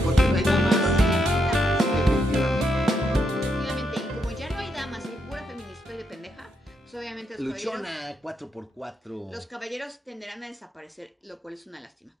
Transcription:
Already playing: G3 C4 D4 E4 G4 A4 C5 E5 D6
0.04 E1, muted clean electric guitar stroke
0.17 F1 G3 A3 C4 F4 G4 F5 A5, kick, closed hi-hat
0.31 muted clean electric guitar stroke
0.44 F1 G3 A3 C4 D4 F4 G4, muted clean electric guitar stroke, closed hi-hat
0.57 G3 A3 C4 F4 G4 A4
0.72 snare, closed hi-hat, tambourine
0.85 F1, muted clean electric guitar stroke
0.98 F2 A3 E4 F4 G4, kick, closed hi-hat
1.12 muted clean electric guitar stroke, closed hi-hat
1.26 F1 F4, muted clean electric guitar stroke, closed hi-hat
1.39 muted clean electric guitar stroke
1.52 G1 A3 D4 F4 G4, closed hi-hat
1.66 A3 F4 G4
1.80 C4, snare, closed hi-hat, tambourine
1.93 F1 A3 F4 G4
2.06 C2 G3 C4 D4 E4 G4 C5 E5 D6, kick, open hi-hat
2.20 B1, muted clean electric guitar stroke
2.34 C2 C4 D4 E4 C5, closed hi-hat
2.47 muted clean electric guitar stroke
2.61 C2 D4 E4 C5, closed hi-hat
2.75 D4 E4 C5
2.88 E4, snare, closed hi-hat, tambourine
3.02 C2, muted clean electric guitar stroke
3.14 C3 G3 C4 D4 E4 A4 C5, kick, closed hi-hat
3.28 G3 C4 D4 E4 G4, muted clean electric guitar stroke, closed hi-hat
3.42 C2, muted clean electric guitar stroke, closed hi-hat
3.56 muted clean electric guitar stroke
3.69 D2 D4 E4 C5, closed hi-hat
3.83 muted clean electric guitar stroke
3.96 muted clean electric guitar stroke, snare, closed hi-hat, tambourine
4.10 C2 D4 E4 C5
4.23 D#1, kick, open hi-hat
4.37 E1, muted clean electric guitar stroke
4.50 F1 G#3 C4 E4 F4 G4 G#4 G5, kick, closed hi-hat
4.64 muted clean electric guitar stroke
4.77 F1 G#3 C4 F4 G4 B4, muted clean electric guitar stroke, closed hi-hat
4.90 G#3 C4 F4 G4 B4
5.05 snare, closed hi-hat, tambourine
5.18 F1, muted clean electric guitar stroke
5.31 F2 G#3 C4 G4, kick, closed hi-hat
5.45 muted clean electric guitar stroke
5.58 F1 G#4, muted clean electric guitar stroke, closed hi-hat
5.72 muted clean electric guitar stroke
5.85 G1 G#3 C4 F4 G4, closed hi-hat
5.99 G#3 C4 G4
6.12 E4, snare, closed hi-hat, tambourine
6.26 F1 G#3 C4 G4
6.39 E1 G#3 C4 G4, open hi-hat
6.53 D#1, muted clean electric guitar stroke, closed hi-hat
6.66 E1 G3 C4 D4 E4 G4 C5 E5 D6, kick, closed hi-hat
6.93 E1 D4 E4 C5, closed hi-hat
7.07 D4 E4 C5
7.21 snare, closed hi-hat, tambourine
7.34 E1, muted clean electric guitar stroke
7.47 E2 G3 C4 D4 E4 A4 C5, kick, closed hi-hat
7.60 G3 C4 D4 E4 A4, muted clean electric guitar stroke, closed hi-hat
7.74 G1 G3 B3 D4 E4 G4 B4 G5 E6, high tom
8.01 A1, muted clean electric guitar stroke, mid tom
8.15 E4 G4 B4, mid tom
8.28 muted clean electric guitar stroke, mid tom
8.41 G1 E4 G4 B4
8.55 F1, muted clean electric guitar stroke, floor tom
8.68 F#1, muted clean electric guitar stroke, floor tom

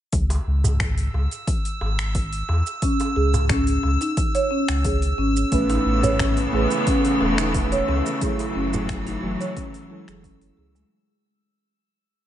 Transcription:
0.13 C#2 E6, kick, open hi-hat, shaker
0.30 open hi-hat, darbuka ka, darbuka tek, shaker
0.47 C#2
0.64 darbuka dum, shaker
0.80 finger snap, kick, open hi-hat, darbuka dum, shaker
0.98 open hi-hat, shaker
1.14 C#2, darbuka ka
1.31 open hi-hat, shaker
1.47 kick, open hi-hat, shaker
1.65 open hi-hat, shaker
1.81 G#1, darbuka tek
1.99 finger snap, shaker
2.15 kick, open hi-hat, shaker
2.33 open hi-hat, shaker
2.49 E2, darbuka tek
2.67 shaker
2.82 C#4, kick, open hi-hat, shaker
3.00 open hi-hat, darbuka ka, darbuka tek, shaker
3.16 C#2 G#4
3.34 darbuka tek, darbuka dum, shaker
3.49 C#4, finger snap, kick, open hi-hat, darbuka dum, shaker
3.67 open hi-hat, shaker
3.83 C#2, darbuka ka
4.01 D#4, open hi-hat, shaker
4.17 kick, open hi-hat, shaker
4.35 C#5, open hi-hat, shaker
4.51 C#4
4.68 C#2, finger snap, shaker
4.84 G#4, kick, open hi-hat, shaker
5.02 open hi-hat, shaker
5.18 G#1 C#4
5.36 shaker
5.51 A1 C#3 E3 A3 B3 C#4 B4, kick, open hi-hat, shaker
5.70 D#4, open hi-hat, darbuka ka, darbuka tek, shaker
5.86 A1
6.03 A3 C#4 B4 C#5, darbuka dum, shaker
6.19 C#4, finger snap, kick, open hi-hat, darbuka dum, shaker
6.37 open hi-hat, shaker
6.51 A1 A3 C#4 G#4, darbuka ka
6.56 B4
6.71 open hi-hat, shaker
6.87 C#4, kick, open hi-hat, shaker
7.05 open hi-hat, shaker
7.21 E1, darbuka tek
7.38 D#4, finger snap, shaker
7.54 kick, open hi-hat, shaker
7.72 C#5, open hi-hat, shaker
7.88 C#2 C#4, darbuka tek
8.06 shaker
8.20 E3 F#3 A3 E4 G#4, kick, open hi-hat, shaker
8.39 open hi-hat, darbuka ka, darbuka tek, shaker
8.55 F#1 C#4
8.72 F#3 A3 E4, darbuka tek, darbuka dum, shaker
8.89 finger snap, kick, open hi-hat, darbuka dum, shaker
9.07 D#4, open hi-hat, shaker
9.22 F#1 E3 F#3 A3, darbuka ka
9.40 C#5, open hi-hat, shaker
9.57 C#4, kick, open hi-hat, shaker
9.74 open hi-hat, shaker
9.89 F#3 G#3 E4 A4
10.06 F#1 E3 F#3 G#4, finger snap, shaker
10.23 C#4, kick, open hi-hat, shaker
10.41 open hi-hat, shaker
10.57 C#2 G#4
10.75 G#3, shaker

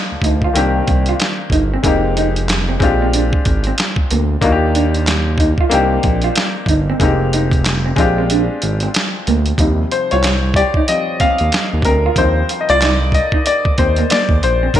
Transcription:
Already playing: F3 A#3 D4 D#4 G4
0.12 D2
0.22 D2 D#4, kick, closed hi-hat
0.42 F4, kick
0.53 C2 D#3 A#3 C4 D4 G4, closed hi-hat
0.58 G4
0.87 C2, muted clean electric guitar stroke, kick, closed hi-hat
1.06 F4, closed hi-hat
1.20 muted clean electric guitar stroke, snare, clap, closed hi-hat
1.50 G1 D#4, kick, closed hi-hat
1.74 C4
1.83 F1 G#3 A#3 C4 D#4, kick, closed hi-hat
1.88 G4
2.17 D#4, closed hi-hat
2.36 closed hi-hat
2.49 snare, clap, closed hi-hat
2.69 C4
2.79 A#1 G#3 C4 D4 F4, muted clean electric guitar stroke, kick, closed hi-hat
2.84 G4
3.02 C4
3.13 D4, closed hi-hat
3.33 kick
3.45 G#1, muted clean electric guitar stroke, kick, closed hi-hat
3.64 C4, closed hi-hat
3.78 snare, clap, closed hi-hat
3.96 kick
4.11 D2 A#3, closed hi-hat
4.41 D#2 A#3 D4 D#4 F4, kick, closed hi-hat
4.46 F#4
4.52 G4
4.75 D4, closed hi-hat
4.94 closed hi-hat
5.07 muted clean electric guitar stroke, snare, clap, closed hi-hat
5.38 D#4, kick, closed hi-hat
5.58 F4, kick
5.70 C2 A#3 C4 D4 D#4 G4, closed hi-hat
5.74 G4
6.03 A#1, muted clean electric guitar stroke, kick, closed hi-hat
6.22 F4, closed hi-hat
6.35 muted clean electric guitar stroke, snare, clap, closed hi-hat
6.66 G1 D#4, kick, closed hi-hat
6.90 C4
6.99 F1 G#3 A#3 C4 D#4, kick, closed hi-hat
7.04 G4
7.33 D#4, closed hi-hat
7.51 kick, closed hi-hat
7.65 snare, clap, closed hi-hat
7.86 C4
7.96 A#1 G#3 C4 D4 F4, muted clean electric guitar stroke, kick, closed hi-hat
8.01 G4
8.18 C4
8.30 D4, closed hi-hat
8.62 G#1, muted clean electric guitar stroke, closed hi-hat
8.80 C4, closed hi-hat
8.94 snare, clap, closed hi-hat
9.27 D2 A#3, closed hi-hat
9.46 closed hi-hat
9.58 D#2 C3 F3 G3 D#4, kick, closed hi-hat
9.92 C5, muted clean electric guitar stroke, closed hi-hat
10.11 C2 F4 C#5, closed hi-hat
10.23 muted clean electric guitar stroke, snare, clap, closed hi-hat
10.54 G4 D5, kick, closed hi-hat
10.74 D#4, kick
10.88 F3 G3 C4 D#5, closed hi-hat
11.20 D#2 C4 F5, kick, closed hi-hat
11.38 D#2, closed hi-hat
11.52 muted clean electric guitar stroke, snare, clap, closed hi-hat
11.73 D#2
11.82 D2 C4 A#4, kick, closed hi-hat
12.06 F4
12.16 D#2 F3 G3 C4 D#4 C5, kick, closed hi-hat
12.49 muted clean electric guitar stroke, closed hi-hat
12.61 D#5
12.69 C2 F4 D5, closed hi-hat
12.81 D#4, snare, clap, closed hi-hat
13.12 D#5, muted clean electric guitar stroke, kick, closed hi-hat
13.32 D#4, kick
13.46 D5, muted clean electric guitar stroke, closed hi-hat
13.65 D#2, kick
13.78 D#2 C4 C5, kick, closed hi-hat
13.96 A#3, closed hi-hat
14.10 A#3 D5, snare, clap, closed hi-hat
14.29 D#2, kick
14.43 A#1 C5, muted clean electric guitar stroke, closed hi-hat
14.63 C4
14.74 C2 D#3 A#3 C4 A#4, kick, closed hi-hat

